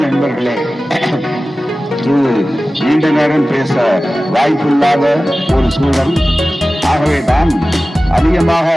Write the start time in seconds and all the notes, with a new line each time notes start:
0.01 F#3
0.12 F#3 B3 D#4 F#4 B4
0.23 B3
0.34 D#4
0.45 B3 D#4 F#4 G#4
0.57 A#4 F#5
0.68 F#3
0.79 B3 B4
0.90 D#4
1.01 B3 D#4 F#4
1.13 F#5
1.24 F#3 B3 D#4 F#4
1.35 B3
1.46 D#4
1.57 B3 D#4 F#4
1.69 G#4
1.80 F#3
1.91 F#3 A#3 C#4 F#4 A#4
2.02 A#3
2.13 C#4
2.24 A#3 C#4 E4 F#4
2.36 F#5
2.47 F#3
2.58 A#3 G#4
2.69 C#4
2.80 A#3 C#4 E4 F#4
2.92 F#5
3.03 F#3 A#3 C#4 F#4 A#4
3.14 A#3
3.25 C#4
3.36 A#3 C#4 F#4
3.59 F#3
3.70 F#3 A#3 C#4 F#4 G#4
3.81 A#3
3.92 C#4
4.04 A#3 C#4 F#4
4.15 F#4 F#5
4.26 F#3
4.37 A#3 G#4
4.49 C#4
4.60 A#3 C#4 F#4
4.71 F#5
4.82 F#3 A#3 C#4 F#4 A#4
4.93 A#3
5.04 C#4
5.16 A#3 C#4 F#4
5.27 C#5
5.38 F#3
5.49 E2 F#3 G#3 E4 F#4 E5, kick, closed hi-hat
5.60 E2 G#3
5.71 B3, closed hi-hat
5.83 E2 G#3 E4 F#4
5.94 E2 F#4, snare, closed hi-hat
6.05 F#3
6.16 E2 G#3 D#5, kick, closed hi-hat
6.27 E2 B3
6.39 E2 G#3 E4 F#4 C#5, closed hi-hat
6.50 F#4
6.61 E2 F#3 G#3 E4 G#4 D#5, closed hi-hat
6.72 G#3
6.83 E2 B3, snare, closed hi-hat
6.95 G#3 E4 F#4
7.06 D#2 E5, open hi-hat
7.17 F#3
7.28 E2 F#3 G#3 E4 F#4 G#5, kick, closed hi-hat
7.39 E2 G#3
7.50 B3, closed hi-hat
7.62 E2 G#3 E4 F#4
7.73 E2 F#4, snare, closed hi-hat
7.84 F#3
7.95 E2 G#3 F#5, kick, closed hi-hat
8.06 E2 B3
8.18 E2 G#3 E4 F#4 E5, kick, closed hi-hat
8.29 F#4
8.40 E2 F#3 G#3 E4 F#4 G#4, closed hi-hat
8.51 G#3